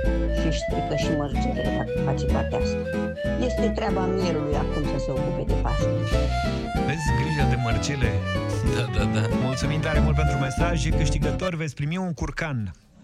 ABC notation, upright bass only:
X:1
M:4/4
L:1/8
Q:"Swing" 1/4=188
K:Am
V:1 name="Upright bass" clef=bass
A,,,4 G,,,2 A,,,2 | B,,,2 B,,,2 ^C,,2 ^D,,2 | E,,4 B,,,4 | A,,,4 E,,,4 |
[K:Dm] F,,,2 G,,,2 A,,,2 =B,,,2 | C,, z E,, z D,,2 C,, z | E,,2 ^F,,2 ^G,,2 =B,,2 | A,,2 E,,2 A,,,2 ^C,,2 |
D,, z A,,,2 F,,,2 G,,, z |]